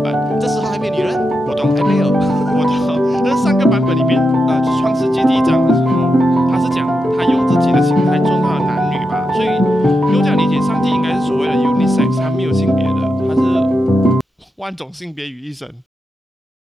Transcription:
0.00 1.60 D3 soft
0.00 0.21 A3 soft
0.00 0.81 D5 soft
0.00 0.63 A5 soft
0.13 0.41 F#5 soft
0.30 0.67 A3 soft
0.30 0.48 G5 soft
0.46 0.74 F#5 soft
0.63 0.91 A5 soft
0.81 1.08 D5 soft
0.97 1.25 F#4 soft
1.14 1.42 F#5 soft
1.20 1.56 A3 soft
1.31 1.58 A5 soft
1.48 1.62 D5 soft
1.64 3.62 D3 medium
1.64 1.91 D5 soft
1.81 2.08 B5 soft
1.86 2.22 G3 soft
1.97 2.25 D5 soft
2.08 2.44 B3 soft
2.14 2.41 G5 soft
2.30 2.48 A5 soft
2.48 2.75 G5 soft
2.52 2.89 B3 soft
2.65 2.92 B5 soft
2.81 3.08 D5 soft
2.96 3.25 G4 soft
3.14 3.42 G5 soft
3.20 3.57 B3 soft
3.31 3.59 B5 soft
3.43 3.66 G3 soft
3.48 3.66 D5 soft
3.65 5.65 C3 medium
3.65 3.93 E5 soft
3.83 4.10 C6 soft
3.88 4.24 E3 soft
4.00 4.27 E5 soft
4.11 4.48 C4 soft
4.16 4.44 G5 medium
4.34 4.51 A5 soft
4.50 4.78 G5 soft
4.67 4.95 C6 soft
4.84 5.11 E5 medium
5.00 5.28 G4 soft
5.18 5.45 G5 soft
5.24 5.60 C4 soft
5.35 5.62 C6 soft
5.47 5.69 E3 soft
5.52 5.69 E5 medium
5.69 7.69 C3 medium
5.69 5.97 F5 medium
5.86 6.13 C6 soft
5.91 6.28 F3 soft
6.02 6.30 F5 soft
6.14 6.50 C4 soft
6.20 6.47 A5 medium
6.36 6.54 B5 soft
6.54 6.81 A5 medium
6.71 6.98 C6 soft
6.88 7.15 F5 medium
7.04 7.32 A4 medium
7.22 7.49 A5 medium
7.28 7.64 C4 soft
7.38 7.66 C6 medium
7.50 7.73 F3 soft
7.56 7.73 F5 medium
7.74 9.80 D3 medium
7.74 8.01 F#5 medium
7.91 8.18 A5 soft
7.96 8.33 F#3 soft
8.07 8.35 F#5 soft
8.20 8.56 A3 soft
8.25 8.52 A5 medium
8.43 8.60 B5 soft
8.60 8.87 A5 medium
8.77 9.05 F#5 medium
8.95 9.23 A5 soft
9.12 9.41 F#5 soft
9.29 9.58 A5 soft
9.35 9.74 A3 soft
9.47 9.76 F#5 soft
9.60 9.84 F#3 soft
9.66 9.84 A4 soft
9.84 11.95 D3 medium
9.84 10.13 G5 soft
10.02 10.31 B5 soft
10.08 10.47 G3 soft
10.20 10.49 G5 soft
10.32 10.71 B3 soft
10.38 10.67 B5 soft
10.56 10.74 C6 soft
10.74 11.03 G5 soft
10.80 11.19 B3 soft
10.92 11.21 B5 soft
11.10 11.39 G5 soft
11.28 11.56 G4 soft
11.47 11.75 G5 soft
11.53 11.90 B3 soft
11.65 11.93 B5 soft
11.76 11.99 G3 soft
11.82 12.00 G5 soft
11.99 14.01 C3 soft
11.99 12.27 C6 soft
12.17 12.45 E5 soft
12.34 12.62 G4 soft
12.51 12.79 G2 soft
12.67 13.35 C4 soft
12.67 12.96 E5 soft
12.86 13.13 C6 soft
13.02 13.30 E5 soft
13.19 13.47 G4 soft
13.37 14.01 C4 soft
13.37 13.65 C6 soft
13.55 13.82 E5 soft
13.71 13.98 G4 soft
13.88 14.05 G2 soft
14.05 14.21 C3 medium
14.05 14.21 C6 soft

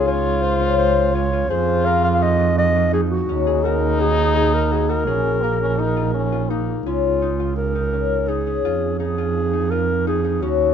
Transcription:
0.00 1.52 C#2 medium
0.00 0.60 C#4 medium
0.00 2.05 D#4 medium
0.00 1.46 F4 medium
0.00 1.50 G#4 medium
0.07 0.43 F4 medium
0.07 0.44 C#5 medium
0.42 1.14 F4 medium
0.42 0.77 C5 medium
0.61 0.79 C#4 medium
0.78 3.28 C#4 medium
0.78 1.15 C5 medium
1.14 1.33 F4 medium
1.14 1.51 C#5 loud
1.33 2.39 F4 medium
1.49 3.30 F2 medium
1.49 2.97 F4 medium
1.49 3.46 G#4 medium
1.49 1.87 C5 loud
1.85 3.98 A#4 medium
1.85 2.03 F5 medium
2.04 2.09 F5 medium
2.14 2.24 F5 medium
2.22 2.93 D#4 medium
2.22 2.58 D#5 loud
2.39 2.75 F4 medium
2.58 2.91 D#5 loud
2.75 3.71 F4 medium
2.93 4.18 D#4 medium
2.93 3.01 G#4 medium
3.11 3.65 F#4 medium
3.29 5.09 D#2 medium
3.29 6.19 C#4 medium
3.29 5.03 D#4 loud
3.47 5.07 G#4 medium
3.64 4.00 F#4 medium
3.64 4.02 A#4 medium
4.00 4.71 F#4 medium
4.00 4.36 G#4 medium
4.18 4.35 D#4 medium
4.36 5.78 D#4 medium
4.36 4.55 G#4 loud
4.54 4.74 A#4 medium
4.72 4.89 F#4 medium
4.72 4.91 G#4 medium
4.89 6.03 F#4 medium
4.89 6.50 A#4 medium
5.07 6.82 A#1 medium
5.07 5.45 C#4 medium
5.07 7.34 G#4 medium
5.43 5.61 A#3 medium
5.43 7.55 A#4 medium
5.61 5.80 C#4 medium
5.79 6.50 D#4 medium
5.79 6.13 D#4 medium
5.97 6.32 F4 medium
6.14 6.51 C#4 medium
6.32 7.39 F4 medium
6.50 6.86 A#3 medium
6.50 7.22 D#4 medium
6.86 8.66 C#2 medium
6.86 7.93 C#4 medium
6.86 7.53 F4 medium
7.22 7.75 D#4 medium
7.40 8.64 F4 medium
7.57 8.30 A#4 medium
7.75 8.28 D#4 medium
7.93 8.46 C#4 medium
8.28 8.99 D#4 medium
8.28 8.99 G#4 medium
8.46 10.42 C#4 medium
8.64 10.44 F2 medium
8.64 9.18 F4 medium
8.99 9.53 D#4 medium
8.99 9.72 G#4 medium
9.18 9.71 F4 medium
9.53 10.07 D#4 medium
9.71 10.73 F4 medium
9.71 10.07 A#4 medium
10.07 10.24 D#4 medium
10.07 10.44 G#4 medium
10.24 10.73 D#4 medium
10.42 10.73 D#2 medium
10.42 10.73 C#4 medium
10.42 10.73 F#4 medium

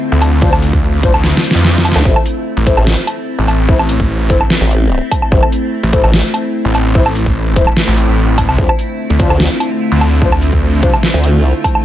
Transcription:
0.00 2.01 D3 medium
0.00 2.01 A3 medium
0.00 2.01 C4 medium
0.00 2.01 E4 medium
0.00 2.01 F4 medium
0.12 0.71 D2 loud
0.22 closed hi-hat medium
0.22 low woodblock medium
0.42 0.50 D4 medium
0.42 0.50 F4 medium
0.42 0.50 C5 loud
0.42 kick loud
0.53 low woodblock medium
0.62 closed hi-hat medium
0.73 1.12 D2 medium
0.73 kick medium
1.03 1.11 D4 loud
1.03 1.11 F4 medium
1.03 1.11 C5 loud
1.03 kick loud
1.03 open hi-hat medium
1.14 1.33 D2 loud
1.14 low woodblock medium
1.24 snare medium
1.37 snare medium
1.44 closed hi-hat medium
1.51 1.94 F2 loud
1.51 snare medium
1.64 snare medium
1.75 snare loud
1.75 closed hi-hat soft
1.85 closed hi-hat medium
1.85 low woodblock medium
1.92 2.04 D2 loud
1.92 snare loud
1.92 low woodblock medium
2.05 2.14 A1 loud
2.05 8.54 A3 medium
2.05 11.85 C4 medium
2.05 11.81 E4 medium
2.05 2.18 E4 medium
2.05 2.18 A4 medium
2.05 2.18 C5 medium
2.05 kick loud
2.16 low woodblock medium
2.26 closed hi-hat medium
2.57 2.76 A1 medium
2.67 2.79 E4 loud
2.67 2.79 A4 medium
2.67 2.79 C5 loud
2.67 kick loud
2.67 open hi-hat loud
2.77 2.96 A1 loud
2.77 low woodblock medium
2.87 snare loud
3.07 closed hi-hat medium
3.07 low woodblock soft
3.39 3.98 A1 loud
3.48 closed hi-hat medium
3.48 low woodblock medium
3.69 3.77 E4 loud
3.69 3.77 A4 medium
3.69 3.77 C5 loud
3.69 kick loud
3.79 low woodblock medium
3.89 closed hi-hat medium
4.00 4.39 A1 loud
4.00 kick medium
4.30 4.38 E4 loud
4.30 4.38 A4 medium
4.30 4.38 C5 loud
4.30 kick loud
4.30 open hi-hat medium
4.41 low woodblock medium
4.50 snare loud
4.61 5.00 A1 loud
4.71 closed hi-hat medium
5.11 kick medium
5.11 closed hi-hat medium
5.11 low woodblock medium
5.22 low woodblock medium
5.32 5.41 A1 loud
5.32 5.45 E4 medium
5.32 5.45 A4 medium
5.32 5.45 C5 medium
5.32 kick loud
5.43 low woodblock medium
5.52 closed hi-hat medium
5.83 6.02 A1 loud
5.93 6.06 E4 loud
5.93 6.06 A4 medium
5.93 6.06 C5 loud
5.93 kick loud
5.93 open hi-hat medium
6.04 6.22 A1 loud
6.04 low woodblock medium
6.13 snare loud
6.34 closed hi-hat medium
6.34 low woodblock medium
6.65 7.25 A1 loud
6.75 closed hi-hat medium
6.75 low woodblock medium
6.95 7.03 E4 medium
6.95 7.03 A4 medium
6.95 7.03 C5 loud
6.95 kick loud
7.06 low woodblock medium
7.15 closed hi-hat medium
7.26 7.65 A1 loud
7.26 kick medium
7.56 7.64 E4 loud
7.56 7.64 A4 medium
7.56 7.64 C5 loud
7.56 kick loud
7.56 open hi-hat medium
7.67 low woodblock medium
7.77 snare loud
7.88 8.06 A1 loud
7.97 closed hi-hat medium
8.08 8.47 A1 loud
8.38 kick medium
8.38 closed hi-hat medium
8.38 low woodblock medium
8.49 8.57 C2 loud
8.49 low woodblock medium
8.58 8.67 D2 loud
8.58 11.85 D3 medium
8.58 11.85 A3 medium
8.58 8.71 D4 medium
8.58 11.85 F4 medium
8.58 8.71 F4 medium
8.58 8.71 C5 medium
8.58 kick loud
8.69 low woodblock medium
8.79 closed hi-hat medium
9.10 9.29 D2 medium
9.20 9.32 D4 loud
9.20 9.32 F4 medium
9.20 9.32 C5 loud
9.20 kick loud
9.20 open hi-hat medium
9.30 9.49 D2 loud
9.30 low woodblock medium
9.40 snare loud
9.60 closed hi-hat medium
9.60 low woodblock medium
9.92 10.51 D2 loud
10.01 closed hi-hat medium
10.01 low woodblock medium
10.22 10.30 D4 loud
10.22 10.30 F4 medium
10.22 10.30 C5 loud
10.22 kick loud
10.32 low woodblock medium
10.42 closed hi-hat medium
10.53 10.92 D2 loud
10.53 kick medium
10.83 10.91 D4 loud
10.83 10.91 F4 medium
10.83 10.91 C5 loud
10.83 kick loud
10.83 open hi-hat medium
10.94 low woodblock medium
11.03 snare loud
11.14 11.53 D2 medium
11.24 closed hi-hat medium
11.64 kick medium
11.64 closed hi-hat medium
11.64 low woodblock medium
11.75 low woodblock medium

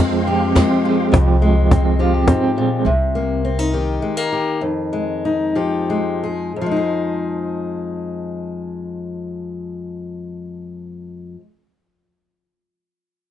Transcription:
0.00 0.52 F2 medium
0.00 1.10 F2 medium
0.00 1.12 F3 medium
0.00 0.55 G#3 medium
0.00 0.84 G#3 medium
0.00 1.12 G#3 medium
0.00 0.56 C4 medium
0.00 1.71 C4 medium
0.00 0.27 G4 medium
0.00 1.12 F5 medium
0.00 1.09 G5 medium
0.00 1.09 C6 medium
0.27 1.10 F3 medium
0.27 1.13 G4 medium
0.27 0.85 G4 medium
0.55 1.41 G#3 medium
0.55 1.70 C4 medium
0.55 cajon bass medium
0.55 snare medium
0.55 cajon slap medium
0.55 ride medium
0.85 1.40 G#3 medium
0.85 1.15 G4 medium
0.85 cajon slap soft
1.12 2.24 C2 medium
1.12 2.27 F2 medium
1.12 2.85 F3 medium
1.12 1.99 G4 medium
1.12 cajon bass medium
1.12 cajon slap medium
1.42 2.55 G#3 medium
1.42 2.85 G#3 medium
1.71 2.27 C4 medium
1.71 3.44 C4 medium
1.71 cajon bass medium
1.71 cajon slap medium
1.99 2.82 F3 medium
1.99 2.14 F4 medium
1.99 2.82 G4 medium
2.14 2.91 G4 medium
2.28 2.57 G#2 medium
2.28 2.91 C4 medium
2.28 cajon bass medium
2.28 cajon slap medium
2.56 2.86 A#2 medium
2.56 2.91 G#3 medium
2.56 cajon slap soft
2.85 3.97 C2 loud
2.85 3.72 C3 medium
3.15 4.02 A#3 medium
3.45 3.59 C4 medium
3.59 4.62 D#4 soft
3.74 5.55 D#3 medium
3.74 4.31 G4 medium
4.02 4.17 G#3 medium
4.17 4.62 A#3 medium
4.32 4.58 G4 medium
4.61 6.55 F2 medium
4.93 5.88 G#3 medium
5.25 6.52 D#4 medium
5.55 6.51 F3 medium
5.55 6.21 G4 medium
5.90 6.65 G#3 medium
6.24 6.52 G#4 medium
6.56 11.35 F2 medium
6.61 11.40 F3 medium
6.66 11.45 G#3 medium
6.71 11.50 D#4 medium
6.76 11.55 G#4 medium

